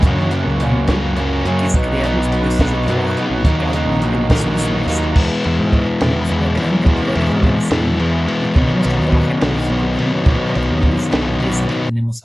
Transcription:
0.03 F#2 C#3 F#3 A#3 F#4, kick, closed hi-hat
0.07 C#4
0.31 A#3 C#4 F#4, closed hi-hat
0.35 F#3
0.47 C#2
0.60 F#3 A#3 C#4 F#4, closed hi-hat
0.88 C#2 F#3 A#3 C#4 F#4, kick, snare, closed hi-hat
0.92 F#2 C#3
1.17 C#3 F#3 A#3 C#4 F#4, closed hi-hat
1.45 F#2 A#3 C#4 F#4, closed hi-hat
1.50 F#3
1.73 B1 B2 F#3 B3 F#4 D#5 B5 D#6, kick, closed hi-hat
1.78 D#4
2.02 B3 D#4 F#4, closed hi-hat
2.06 F#3
2.16 B1
2.31 F#3 B3 D#4 F#4, closed hi-hat
2.59 B1 B2 F#3 B3 D#4 F#4, kick, snare, closed hi-hat
2.87 F#2 B2 F#3 F#4, closed hi-hat
2.91 B3 D#4
3.16 B3 D#4 F#4, closed hi-hat
3.20 F#3
3.30 B1
3.45 D#2 D#3 F#3 A#3 F#4 A#5, kick, closed hi-hat
3.49 D#4
3.73 D#3 A#3 D#4 F#4, closed hi-hat
3.78 F#3
3.87 A#1
4.01 D#3 A#3 D#4 F#4, closed hi-hat
4.29 A#1 F#3 A#3 D#4 F#4, kick, snare, closed hi-hat
4.34 D#3
4.59 D#3 F#3 A#3 D#4 F#4, closed hi-hat
4.87 D#2 D#3 A#3 D#4 F#4, closed hi-hat
4.91 F#3
5.16 E2 E3 G#3 B3 E4 F#4 B4 G#5 E6, kick, crash
5.44 E2 E3 G#3 B3 E4, ride
5.59 G#2
5.73 kick, ride
6.01 E2 E3 G#3 B3 E4, snare, ride
6.29 E2 E3 G#3 B3 E4, ride
6.57 E3 G#3 B3 E4, ride
6.85 E2 E3 G#3 B3 E4, kick, ride
7.15 E2 E3 G#3 B3 E4, ride
7.30 G#2
7.43 kick, ride
7.71 E2 E3 G#3 B3 E4, snare, ride
7.99 E2 E3 G#3 B3 E4, ride
8.27 E3 G#3 B3 E4, ride
8.54 B1 B2 D#3 F#3 B3 D#4 C#5 B5 D#6, kick, ride
8.84 B1 B2 D#3 F#3 B3 D#4, ride
8.99 D#2
9.12 kick, ride
9.41 B1 B2 D#3 F#3 B3 D#4, snare, ride
9.70 B1 B2 D#3 F#3 B3 D#4, ride
9.99 B2 D#3 F#3 B3 D#4, ride
10.26 B1 B2 D#3 F#3 B3 D#4, kick, ride
10.55 B1 B2 D#3 F#3 B3 D#4, ride
10.71 D#2
10.83 kick, ride
11.12 B1 B2 D#3 F#3 B3 D#4, snare, ride
11.40 B1 B2 D#3 F#3 B3 D#4, ride
11.68 B2 D#3 F#3 B3 D#4, ride

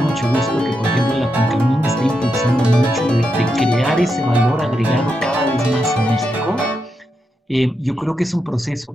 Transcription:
Already playing: E4
0.00 A3
0.08 E2 C#4 C#5
0.22 E4 D5
0.34 E3 A3 C#4 E4 B4 C#5 A5
0.47 C#4 E4 G4
0.59 A2 C#4 A4
0.72 B4
0.84 E3 A3 C#4 E4 G4 C#5 A5
0.97 C#4 E4 C#5
1.09 E2 E4
1.24 A3
1.33 E3 A3 C#4 E4 C#5 A5
1.47 E3 C#4 E4
1.60 A2 C#4
1.83 E3 A3 C#4 E4 C#5 A5
1.97 C#4 E4 B4
2.09 E2 A3 A4
2.22 E4 C#5
2.33 E3 A3 C#4 E4 B4 C#5 A5
2.47 C#4 E4 C5
2.58 A2 G3 C#5
2.64 A3
2.72 C#4 D5
2.83 E3 A3 C#4 E4 C#5 A5
2.97 C#4 E4 G4 B4
3.09 E2 E4 C#5
3.23 C#4 D5
3.33 E3 A3 C#4 E4 G4 C#5 E5 A5
3.47 C#4 E4 F5
3.58 D3 D4 F#5
3.72 D4 D5
3.84 D3 A3 D4 F#4 C#5 D5 F#5
3.97 D4 F#4 E5
4.09 C#3 D4 F#5
4.23 A3
4.34 B2 A3 D4 F#4 D5 F#5
4.48 D3
4.59 A2 A3
4.73 E4
4.84 E3 A3 C#4 E4 C#5 A5
4.97 C#4 D4 C5
5.08 B2 E4 G4 C#5
5.21 C#4 F#4 D5
5.33 C#3 A3 E4 A4 C#5 E5 A5
5.47 C#4 E4 C#5
5.58 D3 G3 F#4 D5
5.65 A3
5.72 D4 G4 E5
5.83 D3 A3 D4 F#4 A4 D5 F#5
5.96 D4 B4 G5
6.08 A2 D4 A4 F#5
6.22 D4 F#4 D5
6.33 D3 A3 D4 F#4 D5 F#5
6.48 A3
6.58 D3 A3 D4 F#4 D5 F#5
6.63 F#4 A4

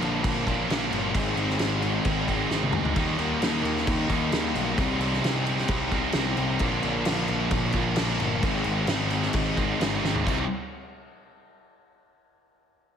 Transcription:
Already playing: A#2 D3 F3 A#3 D4
0.01 A#1 A#2 F3 A#3, crash
0.22 A#1 A#2 F3 A#3, kick, crash
0.45 A#1 A#2 D3 F3 A#3 D4, kick, crash
0.49 A#2
0.69 A#1 A#2 D3 F3 A#3 D4, snare, crash
0.91 G1 A#2 F3 A#3, crash
1.13 G#1 G#2 D#3 G#3 C4 D#4, kick, crash
1.35 G#1 G#2 D#3 G#3, crash
1.50 snare
1.58 G#1 G#2 D#3 G#3, snare, crash
1.82 G#2 D#3 G#3, crash
2.05 G#1 G#2 D#3 G#3, kick, crash
2.28 G#2 D#3 G#3 C4 D#4, kick, crash
2.49 G#1 G#2 D#3 G#3 C4 D#4, snare
2.62 high tom
2.72 D2 G#2 D#3 G#3, mid tom
2.85 floor tom
2.96 D#2 D#3 G3 A#3 D#4, kick, crash
3.18 D#2 D#3 A#3 D#4, crash
3.41 D#2 D#3 A#3 D#4, snare, crash
3.62 D#2 D#3 A#3 D#4, crash
3.77 snare
3.86 D#2 D#3 A#3 D#4, kick, crash
4.09 D#2 D#3 G3 A#3 D#4, kick, crash
4.30 D#2 D#3 G3 A#3 D#4, snare, crash
4.54 B1 D#3 A#3 D#4, crash
4.77 C2 C3 G3 C4 D#4, kick, crash
4.99 C2 C3 G3 C4, crash
5.13 snare
5.21 C2 C3 G3 C4, crash
5.25 snare
5.44 C3 G3 C4, crash
5.58 snare
5.68 C2 C3 G3 C4, kick, crash
5.92 C3 G3 C4 D#4, kick, crash
6.12 C2 C3 G3 D#4, snare, crash
6.17 C4
6.36 C2 C3 G3 C4, crash
6.59 A#1 A#2 D3 F3 A#3 D4, kick, crash
6.83 A#1 A#2 F3 A#3, crash
7.05 A#1 A#2 F3 A#3, snare, crash
7.28 A#1 A#2 F3 A#3, crash
7.51 A#1 A#2 F3 A#3, kick, crash
7.73 A#1 A#2 D3 F3 A#3 D4, kick, crash
7.96 A#1 A#2 D3 F3 D4, snare, crash
8.00 A#3
8.20 G1 A#2 F3 A#3, crash
8.43 G#1 G#2 D#3 G#3 C4 D#4, kick, crash
8.64 G#1 G#2 D#3 G#3, crash
8.87 G#1 G#2 D#3 G#3, snare, crash
9.11 G#2 D#3 G#3, crash
9.22 snare
9.33 G#1 G#2 D#3 G#3, kick, crash
9.56 G#2 D#3 G#3 C4 D#4, kick, crash
9.79 G#1 G#2 D#3 G#3 C4 D#4, snare, crash
10.02 G#1 G#2 D#3 G#3, snare
10.15 floor tom
10.25 C2 C3 G3 C4 D#4 G4, kick, crash

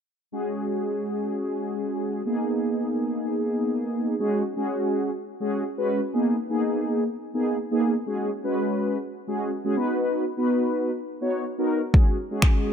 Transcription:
0.32 G#3 C#4 F#4 G#4
2.26 A#3 B3 D#4 G#4
4.19 G#3 C#4 F#4 G#4
4.57 G#3 C#4 F#4 G#4
5.40 G#3 C#4 F#4 G#4
5.77 G#3 C#4 F#4 B4
6.13 A#3 B3 D#4 G#4
6.50 A#3 B3 D#4 G#4
7.34 A#3 B3 D#4 G#4
7.71 A#3 B3 D#4 G#4
8.06 G#3 C#4 F#4 G#4
8.44 G#3 C#4 F#4 B4
9.27 G#3 C#4 F#4 G#4
9.64 G#3 C#4 F#4 G#4
9.76 B3 D#4 F#4 B4
10.37 B3 D#4 F#4 B4
11.21 B3 D#4 F#4 C#5
11.58 B3 D#4 F#4 A#4
11.94 G#3 C#4 F#4 G#4, kick
12.31 G#3 C#4 F#4 G#4
12.42 finger snap, kick

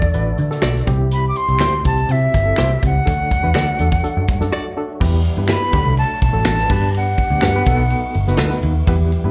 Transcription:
Already playing: A3 D4 F#4 A4 D5
0.02 kick
0.14 A1 D4 F#4 B4, closed hi-hat
0.38 D3, closed hi-hat
0.51 D4 F#4 A4, snare
0.62 B1 F#4 A4 D5, finger snap, snare, closed hi-hat
0.75 snare
0.86 C2 G3 C4 E4 G4, kick, closed hi-hat
1.11 B5, closed hi-hat
1.29 D6
1.36 C6, closed hi-hat
1.48 C2 C4 E4 G4, closed hi-hat
1.59 D2 E4 G4 C5, finger snap, snare, closed hi-hat
1.84 C2 C4 E4 G4 A5, kick, closed hi-hat
1.97 closed hi-hat
2.09 C3 C4 E4 F#4 E5, closed hi-hat
2.34 G1, kick, snare, closed hi-hat
2.45 C4 E4 A4
2.56 C2 E4 G4 C5, finger snap, snare, closed hi-hat
2.82 C#2 C4 E4 G4 F#5, kick, closed hi-hat
3.05 D2 F#3 A3 D4 F#4 A4, kick, closed hi-hat
3.31 kick, closed hi-hat
3.43 E2 D4 F#4 B4
3.54 D2 F#4 A4 D5, finger snap, snare, closed hi-hat
3.79 E2 D4 F#4 A4, closed hi-hat
3.92 kick, closed hi-hat
4.03 D4 F#4 A4, closed hi-hat
4.17 F#2
4.28 G2, kick, closed hi-hat
4.40 F#2 D4 F#4 A4, snare
4.52 F#4 A4 D5
4.77 D4 F#4 A4
5.00 E2 G3 B3 E4 G4 B4, kick, crash
5.25 ride
5.37 G2 B3 E4 G4 B4
5.48 E4 G4 B4 B5, finger snap, snare, ride
5.61 B3 E4 G4 B4
5.73 D2 F#3 A3 D4 F#4 G4, kick, ride
5.80 A4
5.85 C2
5.97 A5, ride
6.22 B1 A5, kick, ride
6.33 A1 A3 D4 F#4 A4
6.45 A1 D4 F#4 A4, finger snap, snare, ride
6.58 A3 D4 F#4 B4, snare
6.69 G2 G3 B3 D4 G4 B4, kick, crash
6.94 F#5, ride
7.18 kick, ride
7.30 D2 B3 D4 G4 D5
7.41 G2 D4 G4 B4, finger snap, snare, ride
7.55 B3 D4 G4 B4
7.66 B1 A3 B3 D#4 F#4 A4, kick, ride
7.90 ride
8.14 G1, ride
8.27 F#1 B3 D#4 F#4 B4, snare
8.37 D2 D#4 A4 B4, finger snap, snare, ride
8.50 B3 D#4 F#4 B4, snare
8.63 D#2, ride
8.86 E2 G3 B3 E4 G4 B4, kick, ride
9.12 ride
9.24 G2 B3 E4 G4 B4

